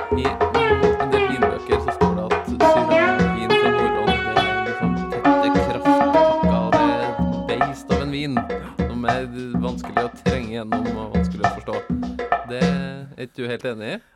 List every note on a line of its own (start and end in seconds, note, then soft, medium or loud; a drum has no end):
0.00 0.50 A#4 medium
0.11 bombo low medium
0.11 high conga medium
0.11 djembe tone medium
0.11 djembe bass medium
0.24 djembe slap medium
0.24 djembe bass medium
0.40 bombo rim medium
0.40 cowbell soft
0.40 djembe slap medium
0.40 djembe tone medium
0.40 shekere soft
0.54 1.13 G#4 loud
0.54 bombo rim soft
0.54 djembe slap medium
0.70 djembe bass medium
0.83 bombo low medium
0.83 cowbell medium
0.83 djembe slap soft
0.83 djembe tone loud
0.83 low conga medium
0.83 djembe bass medium
0.83 shekere medium
0.99 bombo rim medium
0.99 high conga soft
0.99 shekere soft
1.12 1.98 F#4 medium
1.12 bombo rim soft
1.12 djembe tone medium
1.12 high conga soft
1.29 bombo rim soft
1.29 djembe tone soft
1.29 high conga medium
1.42 bombo rim loud
1.42 cowbell soft
1.42 djembe tone medium
1.42 djembe bass medium
1.59 djembe slap soft
1.59 shekere soft
1.72 bombo low medium
1.72 djembe tone loud
1.72 high conga soft
1.72 shekere soft
1.88 bombo rim medium
1.88 djembe slap soft
2.01 djembe tone loud
2.01 low conga medium
2.01 djembe bass medium
2.01 shekere medium
2.18 bombo rim soft
2.30 cowbell soft
2.30 djembe slap loud
2.47 bombo low medium
2.47 djembe slap soft
2.47 djembe tone medium
2.47 high conga medium
2.47 shekere soft
2.60 2.89 D#4 medium
2.60 djembe slap soft
2.60 djembe slap medium
2.60 djembe bass medium
2.60 shekere soft
2.77 bombo rim medium
2.77 djembe slap medium
2.77 low conga soft
2.90 3.49 F#4 loud
2.90 high conga medium
2.90 shekere soft
3.06 bombo rim soft
3.06 djembe slap soft
3.06 high conga soft
3.06 shekere soft
3.19 bombo rim soft
3.19 bombo low medium
3.19 cowbell medium
3.19 djembe slap soft
3.19 high conga soft
3.19 low conga medium
3.19 djembe bass medium
3.19 shekere medium
3.36 djembe tone medium
3.49 4.06 G#4 loud
3.49 high conga soft
3.65 bombo rim medium
3.65 high conga medium
3.78 cowbell medium
3.78 djembe tone medium
3.78 djembe bass medium
3.95 djembe slap medium
3.95 high conga soft
4.07 4.35 F#4 medium
4.07 bombo low loud
4.07 cowbell medium
4.07 low conga medium
4.23 high conga soft
4.36 5.21 F#4 loud
4.36 bombo rim loud
4.36 djembe tone medium
4.36 djembe bass medium
4.36 shekere medium
4.54 djembe slap soft
4.66 cowbell soft
4.66 high conga soft
4.66 shekere soft
4.83 bombo rim soft
4.83 bombo low medium
4.83 djembe slap soft
4.83 high conga medium
4.83 djembe tone medium
4.83 low conga medium
4.97 djembe bass medium
4.97 shekere soft
5.12 bombo rim soft
5.12 cowbell medium
5.12 djembe slap medium
5.24 5.84 C#4 medium
5.24 bombo rim medium
5.24 high conga soft
5.24 djembe tone medium
5.24 shekere soft
5.42 high conga soft
5.54 bombo rim soft
5.54 bombo low medium
5.54 cowbell medium
5.54 djembe slap soft
5.54 high conga soft
5.54 low conga loud
5.54 djembe bass medium
5.54 shekere medium
5.72 djembe tone medium
5.84 6.13 C#4 medium
5.84 high conga soft
6.01 bombo rim medium
6.01 high conga medium
6.13 6.69 D#4 medium
6.13 cowbell medium
6.13 djembe tone medium
6.13 djembe bass medium
6.31 djembe slap medium
6.31 high conga soft
6.43 bombo low loud
6.43 cowbell medium
6.43 low conga medium
6.72 7.57 C#4 medium
6.72 bombo rim loud
6.72 djembe tone medium
6.72 djembe bass medium
6.72 shekere medium
7.02 cowbell medium
7.02 high conga soft
7.02 shekere soft
7.18 bombo rim soft
7.18 bombo low medium
7.18 high conga medium
7.18 low conga medium
7.32 djembe bass medium
7.32 shekere soft
7.49 cowbell medium
7.49 djembe slap medium
7.61 bombo rim loud
7.61 high conga soft
7.61 djembe tone medium
7.61 shekere soft
7.78 high conga soft
7.91 bombo rim soft
7.91 bombo low loud
7.91 cowbell medium
7.91 djembe slap soft
7.91 high conga soft
7.91 low conga medium
7.91 djembe bass medium
7.91 shekere medium
8.07 djembe tone medium
8.20 high conga soft
8.37 bombo rim medium
8.37 high conga medium
8.49 cowbell medium
8.49 djembe tone loud
8.49 djembe bass medium
8.66 djembe slap medium
8.66 high conga soft
8.79 bombo low loud
8.79 cowbell soft
8.79 low conga medium
8.96 high conga soft
9.08 bombo rim loud
9.08 djembe tone medium
9.08 djembe bass medium
9.08 shekere medium
9.25 djembe slap soft
9.38 high conga soft
9.38 shekere soft
9.54 bombo rim soft
9.54 bombo low medium
9.54 djembe slap soft
9.54 high conga medium
9.54 djembe tone medium
9.54 low conga medium
9.67 djembe bass medium
9.67 shekere soft
9.84 bombo rim soft
9.84 djembe slap medium
9.97 bombo rim loud
9.97 high conga soft
9.97 djembe tone medium
9.97 shekere soft
10.13 high conga soft
10.26 bombo rim soft
10.26 bombo low medium
10.26 cowbell medium
10.26 djembe slap soft
10.26 low conga medium
10.26 djembe bass medium
10.26 shekere medium
10.43 high conga soft
10.43 djembe tone medium
10.43 shekere soft
10.56 djembe slap soft
10.72 bombo rim medium
10.72 high conga medium
10.72 shekere soft
10.85 cowbell soft
10.85 djembe tone medium
10.85 djembe bass medium
10.85 shekere soft
11.02 djembe slap medium
11.02 high conga soft
11.14 bombo low loud
11.14 cowbell medium
11.14 low conga medium
11.31 shekere soft
11.44 bombo rim loud
11.44 djembe tone medium
11.44 djembe bass medium
11.44 shekere medium
11.60 djembe slap soft
11.73 cowbell medium
11.73 high conga soft
11.73 shekere soft
11.89 bombo low medium
11.89 djembe slap soft
11.89 djembe tone medium
11.89 high conga medium
11.89 low conga medium
12.02 bombo rim soft
12.02 djembe bass medium
12.02 shekere soft
12.19 cowbell medium
12.19 djembe slap medium
12.19 high conga soft
12.32 bombo rim loud
12.32 djembe tone medium
12.48 bombo rim soft
12.61 bombo low medium
12.61 cowbell medium
12.61 low conga medium
12.61 djembe bass medium
12.61 shekere medium